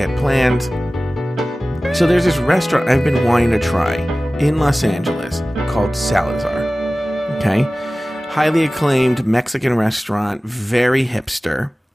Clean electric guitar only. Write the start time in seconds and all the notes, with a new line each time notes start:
0.49 A3 D4 F#4 B4
1.37 A3 D4 F#4 B4
2.26 B3 D4 G#4 B4
3.15 B3 D4 G#4 B4
4.08 B3 D4 G#4 B4
5.06 B3 D4 G#4 B4
5.56 A3 D4 F#4
5.60 B4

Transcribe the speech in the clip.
had plans. So there's this restaurant I've been wanting to try in Los Angeles called Salazar. Okay. Highly acclaimed Mexican restaurant, very hipster.